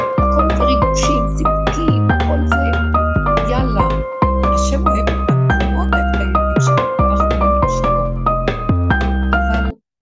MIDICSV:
0, 0, Header, 1, 4, 480
1, 0, Start_track
1, 0, Key_signature, -3, "minor"
1, 0, Tempo, 425532
1, 922, Time_signature, 4, 2, 24, 8
1, 10947, End_track
2, 0, Start_track
2, 0, Title_t, "Felt piano"
2, 0, Program_c, 0, 0
2, 0, Note_on_c, 0, 72, 73
2, 0, Note_on_c, 0, 84, 93
2, 172, Note_off_c, 0, 84, 0
2, 177, Note_off_c, 0, 72, 0
2, 200, Note_on_c, 0, 86, 81
2, 209, Note_on_c, 0, 74, 60
2, 412, Note_off_c, 0, 86, 0
2, 417, Note_off_c, 0, 74, 0
2, 441, Note_on_c, 0, 87, 88
2, 450, Note_on_c, 0, 75, 67
2, 653, Note_off_c, 0, 87, 0
2, 658, Note_off_c, 0, 75, 0
2, 680, Note_on_c, 0, 86, 85
2, 689, Note_on_c, 0, 74, 73
2, 892, Note_off_c, 0, 86, 0
2, 897, Note_off_c, 0, 74, 0
2, 922, Note_on_c, 0, 84, 105
2, 931, Note_on_c, 0, 72, 80
2, 1133, Note_off_c, 0, 84, 0
2, 1138, Note_off_c, 0, 72, 0
2, 1160, Note_on_c, 0, 86, 68
2, 1169, Note_on_c, 0, 74, 58
2, 1372, Note_off_c, 0, 86, 0
2, 1377, Note_off_c, 0, 74, 0
2, 1637, Note_on_c, 0, 87, 81
2, 1646, Note_on_c, 0, 75, 62
2, 2316, Note_off_c, 0, 87, 0
2, 2320, Note_off_c, 0, 75, 0
2, 2363, Note_on_c, 0, 91, 76
2, 2372, Note_on_c, 0, 79, 68
2, 2574, Note_off_c, 0, 91, 0
2, 2579, Note_off_c, 0, 79, 0
2, 2837, Note_on_c, 0, 89, 106
2, 2846, Note_on_c, 0, 77, 86
2, 3290, Note_off_c, 0, 89, 0
2, 3295, Note_off_c, 0, 77, 0
2, 3319, Note_on_c, 0, 87, 88
2, 3328, Note_on_c, 0, 75, 63
2, 3658, Note_off_c, 0, 87, 0
2, 3663, Note_off_c, 0, 75, 0
2, 3678, Note_on_c, 0, 86, 82
2, 3687, Note_on_c, 0, 74, 64
2, 4243, Note_off_c, 0, 86, 0
2, 4248, Note_off_c, 0, 74, 0
2, 4279, Note_on_c, 0, 84, 85
2, 4288, Note_on_c, 0, 72, 65
2, 4731, Note_off_c, 0, 84, 0
2, 4736, Note_off_c, 0, 72, 0
2, 4759, Note_on_c, 0, 84, 107
2, 4768, Note_on_c, 0, 72, 85
2, 4972, Note_off_c, 0, 84, 0
2, 4977, Note_off_c, 0, 72, 0
2, 5000, Note_on_c, 0, 86, 83
2, 5010, Note_on_c, 0, 74, 68
2, 5212, Note_off_c, 0, 86, 0
2, 5218, Note_off_c, 0, 74, 0
2, 5484, Note_on_c, 0, 87, 90
2, 5493, Note_on_c, 0, 75, 64
2, 6159, Note_off_c, 0, 87, 0
2, 6164, Note_off_c, 0, 75, 0
2, 6200, Note_on_c, 0, 91, 85
2, 6209, Note_on_c, 0, 79, 62
2, 6412, Note_off_c, 0, 91, 0
2, 6417, Note_off_c, 0, 79, 0
2, 6684, Note_on_c, 0, 89, 100
2, 6693, Note_on_c, 0, 77, 78
2, 7134, Note_off_c, 0, 89, 0
2, 7138, Note_off_c, 0, 77, 0
2, 7160, Note_on_c, 0, 87, 99
2, 7168, Note_on_c, 0, 75, 70
2, 7499, Note_off_c, 0, 87, 0
2, 7503, Note_off_c, 0, 75, 0
2, 7520, Note_on_c, 0, 86, 77
2, 7529, Note_on_c, 0, 74, 68
2, 7626, Note_off_c, 0, 86, 0
2, 7632, Note_off_c, 0, 74, 0
2, 7640, Note_on_c, 0, 84, 96
2, 7649, Note_on_c, 0, 72, 74
2, 7852, Note_off_c, 0, 84, 0
2, 7857, Note_off_c, 0, 72, 0
2, 7881, Note_on_c, 0, 86, 76
2, 7890, Note_on_c, 0, 74, 61
2, 8093, Note_off_c, 0, 86, 0
2, 8097, Note_off_c, 0, 74, 0
2, 8119, Note_on_c, 0, 87, 86
2, 8128, Note_on_c, 0, 75, 74
2, 8331, Note_off_c, 0, 87, 0
2, 8336, Note_off_c, 0, 75, 0
2, 8358, Note_on_c, 0, 86, 89
2, 8366, Note_on_c, 0, 74, 75
2, 8571, Note_off_c, 0, 86, 0
2, 8576, Note_off_c, 0, 74, 0
2, 8600, Note_on_c, 0, 84, 98
2, 8609, Note_on_c, 0, 72, 79
2, 8812, Note_off_c, 0, 84, 0
2, 8817, Note_off_c, 0, 72, 0
2, 8839, Note_on_c, 0, 86, 78
2, 8848, Note_on_c, 0, 74, 63
2, 9052, Note_off_c, 0, 86, 0
2, 9057, Note_off_c, 0, 74, 0
2, 9320, Note_on_c, 0, 87, 83
2, 9330, Note_on_c, 0, 75, 57
2, 9997, Note_off_c, 0, 87, 0
2, 10002, Note_off_c, 0, 75, 0
2, 10044, Note_on_c, 0, 91, 96
2, 10053, Note_on_c, 0, 79, 66
2, 10254, Note_off_c, 0, 91, 0
2, 10259, Note_off_c, 0, 79, 0
2, 10522, Note_on_c, 0, 89, 105
2, 10531, Note_on_c, 0, 77, 82
2, 10947, Note_off_c, 0, 77, 0
2, 10947, Note_off_c, 0, 89, 0
2, 10947, End_track
3, 0, Start_track
3, 0, Title_t, "808-style bass"
3, 0, Program_c, 1, 38
3, 201, Note_on_c, 1, 36, 105
3, 892, Note_off_c, 1, 36, 0
3, 921, Note_on_c, 1, 32, 108
3, 1881, Note_on_c, 1, 31, 105
3, 1898, Note_off_c, 1, 32, 0
3, 2109, Note_off_c, 1, 31, 0
3, 2121, Note_on_c, 1, 44, 104
3, 2352, Note_off_c, 1, 44, 0
3, 2361, Note_on_c, 1, 39, 109
3, 3516, Note_off_c, 1, 39, 0
3, 3561, Note_on_c, 1, 31, 106
3, 4022, Note_off_c, 1, 31, 0
3, 4040, Note_on_c, 1, 32, 102
3, 4271, Note_off_c, 1, 32, 0
3, 4281, Note_on_c, 1, 32, 106
3, 4511, Note_off_c, 1, 32, 0
3, 4761, Note_on_c, 1, 36, 111
3, 5916, Note_off_c, 1, 36, 0
3, 5961, Note_on_c, 1, 48, 109
3, 6191, Note_off_c, 1, 48, 0
3, 6201, Note_on_c, 1, 36, 108
3, 7356, Note_off_c, 1, 36, 0
3, 7401, Note_on_c, 1, 48, 104
3, 7631, Note_off_c, 1, 48, 0
3, 7881, Note_on_c, 1, 36, 102
3, 8572, Note_off_c, 1, 36, 0
3, 8601, Note_on_c, 1, 29, 109
3, 9562, Note_on_c, 1, 27, 102
3, 9579, Note_off_c, 1, 29, 0
3, 9789, Note_off_c, 1, 27, 0
3, 9802, Note_on_c, 1, 41, 103
3, 10032, Note_off_c, 1, 41, 0
3, 10041, Note_on_c, 1, 36, 113
3, 10947, Note_off_c, 1, 36, 0
3, 10947, End_track
4, 0, Start_track
4, 0, Title_t, "Cajon"
4, 441, Note_on_c, 9, 38, 34
4, 521, Note_off_c, 9, 38, 0
4, 521, Note_on_c, 9, 38, 33
4, 561, Note_off_c, 9, 38, 0
4, 561, Note_on_c, 9, 38, 104
4, 601, Note_off_c, 9, 38, 0
4, 601, Note_on_c, 9, 38, 33
4, 681, Note_off_c, 9, 38, 0
4, 681, Note_on_c, 9, 38, 33
4, 761, Note_off_c, 9, 38, 0
4, 761, Note_on_c, 9, 38, 34
4, 841, Note_off_c, 9, 38, 0
4, 841, Note_on_c, 9, 38, 35
4, 921, Note_off_c, 9, 38, 0
4, 921, Note_on_c, 9, 38, 45
4, 1034, Note_off_c, 9, 38, 0
4, 1162, Note_on_c, 9, 38, 70
4, 1274, Note_off_c, 9, 38, 0
4, 1401, Note_on_c, 9, 38, 52
4, 1514, Note_off_c, 9, 38, 0
4, 1641, Note_on_c, 9, 38, 42
4, 1754, Note_off_c, 9, 38, 0
4, 1881, Note_on_c, 9, 38, 122
4, 1994, Note_off_c, 9, 38, 0
4, 2361, Note_on_c, 9, 38, 34
4, 2441, Note_off_c, 9, 38, 0
4, 2441, Note_on_c, 9, 38, 35
4, 2482, Note_off_c, 9, 38, 0
4, 2482, Note_on_c, 9, 38, 106
4, 2522, Note_off_c, 9, 38, 0
4, 2522, Note_on_c, 9, 38, 34
4, 2602, Note_off_c, 9, 38, 0
4, 2602, Note_on_c, 9, 38, 44
4, 2714, Note_off_c, 9, 38, 0
4, 2841, Note_on_c, 9, 38, 44
4, 2954, Note_off_c, 9, 38, 0
4, 3081, Note_on_c, 9, 38, 69
4, 3161, Note_off_c, 9, 38, 0
4, 3161, Note_on_c, 9, 38, 27
4, 3241, Note_off_c, 9, 38, 0
4, 3241, Note_on_c, 9, 38, 21
4, 3321, Note_off_c, 9, 38, 0
4, 3321, Note_on_c, 9, 38, 52
4, 3434, Note_off_c, 9, 38, 0
4, 3561, Note_on_c, 9, 38, 36
4, 3641, Note_off_c, 9, 38, 0
4, 3641, Note_on_c, 9, 38, 35
4, 3721, Note_off_c, 9, 38, 0
4, 3721, Note_on_c, 9, 38, 36
4, 3801, Note_off_c, 9, 38, 0
4, 3801, Note_on_c, 9, 38, 124
4, 3881, Note_off_c, 9, 38, 0
4, 3881, Note_on_c, 9, 38, 35
4, 3962, Note_off_c, 9, 38, 0
4, 3962, Note_on_c, 9, 38, 36
4, 4075, Note_off_c, 9, 38, 0
4, 4281, Note_on_c, 9, 38, 25
4, 4342, Note_off_c, 9, 38, 0
4, 4342, Note_on_c, 9, 38, 31
4, 4401, Note_off_c, 9, 38, 0
4, 4401, Note_on_c, 9, 38, 73
4, 4514, Note_off_c, 9, 38, 0
4, 4521, Note_on_c, 9, 38, 45
4, 4634, Note_off_c, 9, 38, 0
4, 4761, Note_on_c, 9, 38, 46
4, 4874, Note_off_c, 9, 38, 0
4, 5002, Note_on_c, 9, 38, 67
4, 5115, Note_off_c, 9, 38, 0
4, 5241, Note_on_c, 9, 38, 50
4, 5354, Note_off_c, 9, 38, 0
4, 5482, Note_on_c, 9, 38, 43
4, 5595, Note_off_c, 9, 38, 0
4, 5721, Note_on_c, 9, 38, 127
4, 5834, Note_off_c, 9, 38, 0
4, 6202, Note_on_c, 9, 38, 34
4, 6282, Note_off_c, 9, 38, 0
4, 6282, Note_on_c, 9, 38, 34
4, 6321, Note_off_c, 9, 38, 0
4, 6321, Note_on_c, 9, 38, 107
4, 6361, Note_off_c, 9, 38, 0
4, 6361, Note_on_c, 9, 38, 35
4, 6441, Note_off_c, 9, 38, 0
4, 6441, Note_on_c, 9, 38, 46
4, 6553, Note_off_c, 9, 38, 0
4, 6681, Note_on_c, 9, 38, 47
4, 6794, Note_off_c, 9, 38, 0
4, 6921, Note_on_c, 9, 38, 67
4, 7034, Note_off_c, 9, 38, 0
4, 7161, Note_on_c, 9, 38, 50
4, 7274, Note_off_c, 9, 38, 0
4, 7401, Note_on_c, 9, 38, 43
4, 7514, Note_off_c, 9, 38, 0
4, 7641, Note_on_c, 9, 38, 126
4, 7754, Note_off_c, 9, 38, 0
4, 8122, Note_on_c, 9, 38, 34
4, 8201, Note_off_c, 9, 38, 0
4, 8201, Note_on_c, 9, 38, 33
4, 8241, Note_off_c, 9, 38, 0
4, 8241, Note_on_c, 9, 38, 108
4, 8282, Note_off_c, 9, 38, 0
4, 8282, Note_on_c, 9, 38, 34
4, 8362, Note_off_c, 9, 38, 0
4, 8362, Note_on_c, 9, 38, 33
4, 8442, Note_off_c, 9, 38, 0
4, 8442, Note_on_c, 9, 38, 34
4, 8521, Note_off_c, 9, 38, 0
4, 8521, Note_on_c, 9, 38, 34
4, 8602, Note_off_c, 9, 38, 0
4, 8602, Note_on_c, 9, 38, 44
4, 8714, Note_off_c, 9, 38, 0
4, 8842, Note_on_c, 9, 38, 69
4, 8955, Note_off_c, 9, 38, 0
4, 9082, Note_on_c, 9, 38, 53
4, 9195, Note_off_c, 9, 38, 0
4, 9321, Note_on_c, 9, 38, 43
4, 9434, Note_off_c, 9, 38, 0
4, 9561, Note_on_c, 9, 38, 127
4, 9673, Note_off_c, 9, 38, 0
4, 10041, Note_on_c, 9, 38, 34
4, 10121, Note_off_c, 9, 38, 0
4, 10121, Note_on_c, 9, 38, 33
4, 10160, Note_off_c, 9, 38, 0
4, 10160, Note_on_c, 9, 38, 106
4, 10201, Note_off_c, 9, 38, 0
4, 10201, Note_on_c, 9, 38, 35
4, 10281, Note_off_c, 9, 38, 0
4, 10281, Note_on_c, 9, 38, 46
4, 10393, Note_off_c, 9, 38, 0
4, 10521, Note_on_c, 9, 38, 45
4, 10634, Note_off_c, 9, 38, 0
4, 10761, Note_on_c, 9, 38, 70
4, 10842, Note_off_c, 9, 38, 0
4, 10842, Note_on_c, 9, 38, 29
4, 10947, Note_off_c, 9, 38, 0
4, 10947, End_track
0, 0, End_of_file